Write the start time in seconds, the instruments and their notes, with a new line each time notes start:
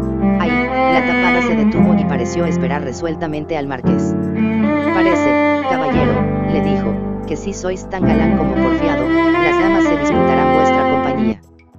Already playing: grand piano C2 C3 G3 A3 E4
0.20 cello G3
0.46 cello B3
0.71 cello C4
0.98 cello B3
1.50 cello A3
1.74 grand piano F2 C3 F3 G3 G#3 F4, cello G#3
2.04 cello F3
3.83 grand piano F#2 D3 F#3 A3
3.88 grand piano E4
4.36 cello A3
4.63 cello D4
4.88 cello E4
5.12 cello D4
5.64 cello C4
5.91 grand piano G1 G2 D3 A3 B3, cello B3
5.96 grand piano G4
6.17 cello G3
8.00 grand piano C2 C3 E3 G3 C4
8.04 cello A3, grand piano G4
8.31 cello G3
8.56 cello E4
8.82 cello D4
9.07 cello E4
9.34 cello F4
9.60 cello E4
9.85 cello D4
10.10 grand piano F2 F3 A3 C4, cello C4
10.14 grand piano G4
11.18 cello A3